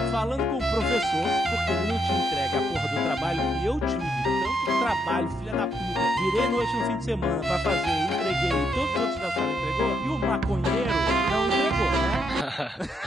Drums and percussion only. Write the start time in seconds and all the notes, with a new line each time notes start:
10.43 kick
10.64 snare
10.75 snare
10.85 kick
11.06 snare
11.28 kick
11.49 snare
11.71 kick
11.92 snare
12.13 kick
12.35 snare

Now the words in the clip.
Falando com o professor, porque ele não tinha entregue a porra do trabalho que eu tive. Tanto trabalho, filha da puta. Virei noite no fim de semana pra fazer, entreguei, e todos os outros da sala entregou. E o maconheiro não entregou, né?